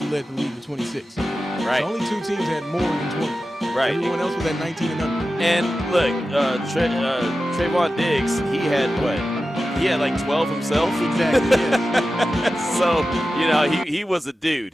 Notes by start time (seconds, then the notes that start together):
0.36 snare, open hi-hat
0.78 snare, open hi-hat
1.17 G2 D3 G3 B3 D4 G4, kick, snare, open hi-hat
1.37 G2 D3 G3 B3 D4 G4
1.55 A4, snare, open hi-hat
1.61 A#4
1.79 D5
1.99 A#4, snare, open hi-hat
2.21 G4
2.36 A4 A#4, snare, open hi-hat
2.62 D5
2.78 G2 D3 G3 B3 D4 G4, kick, snare, open hi-hat
2.83 A#4
2.99 G2 D3 G3 B3 D4 G4
3.04 G4
3.20 A4, snare, open hi-hat
3.26 A#4
3.43 D5
3.60 A#4, snare, open hi-hat
3.82 G4
4.01 B3, snare
4.05 G4
4.21 snare
4.40 G2 D3 G3, kick, crash
4.60 muted overdriven electric guitar stroke
4.77 G#4, crash
4.81 G2 D3 A4, snare
5.00 A#2 F3 A#3 E4, kick
5.19 G2 D3 G4, kick, crash
5.37 G2 D3 G3 G#4
5.41 A4
5.57 A#2 F3 A#3 E4, snare, crash
5.78 G2 D3 G3, kick
5.83 G4
5.99 A#2 F3 A#3 G4 B4, kick, crash
6.19 G2 D3
6.36 C#3 G#3 C#4, snare, crash
6.57 G2 D3 G5
6.78 A#2 F3 A#3 F5, kick, crash
6.99 C#5 D5, muted overdriven electric guitar stroke
7.19 F2 C3 F3, snare, crash
7.40 C5
7.59 G2 D3 G3, kick, crash
7.63 G4
7.80 G4, muted overdriven electric guitar stroke
7.97 G2 D3 A#4, snare, crash
8.18 A#2 F3 A#3 G4, kick
8.37 G2 D3, kick, crash
8.59 G2 D3 G3
8.77 A#2 F3 A#3, snare, crash
8.97 G2 D3 G3, kick
9.17 A#2 F3 A#3 D5, kick, crash
9.36 G2 D3 E5
9.42 F5
9.55 C#3 G#3 C#4, snare, crash
9.60 F5
9.75 C3 G3 C4, kick, crash
9.96 F5, crash
10.15 C#3 G#3 C#4 E5, kick
10.19 F5
10.40 C#5
10.73 A#2 F3 A#3 D4, kick, snare, crash
10.77 F4 A#4
10.93 A#2 F3 A#3 D4 F4 A#4
11.13 A#2 F3 A#3 D4 F4 A#4, snare, crash
11.20 F4
11.33 A#2 F3 A#3 D4 F4 F#4 A#4, kick
11.38 G4
11.44 kick
11.52 A#2 F3 A#3 D4 F4 A#4, kick, snare, crash
11.73 A#2 F3 A#3 D4 F4 A#4
11.92 A#2 F3 A#3 D4 F4 A#4, snare, crash
12.12 A#2 F3 A#3 C4 D4 F4 A#4
12.30 F3 A3 C4 F4 A4, kick, crash
12.34 snare
12.51 F3 A3 C4 F4 A4
12.68 F3 A3 B4
12.73 C4 F4 A4 C5, snare, crash
12.91 F3 A3 C4 F4 A4, kick
13.02 kick
13.11 F3 A3 C4 F4 A4, kick, snare, crash
13.31 F3 A3 C4 F4 A4
13.51 F3 A3 C4 F4 A4, snare, crash
13.73 F3 A3 C4 F4 A4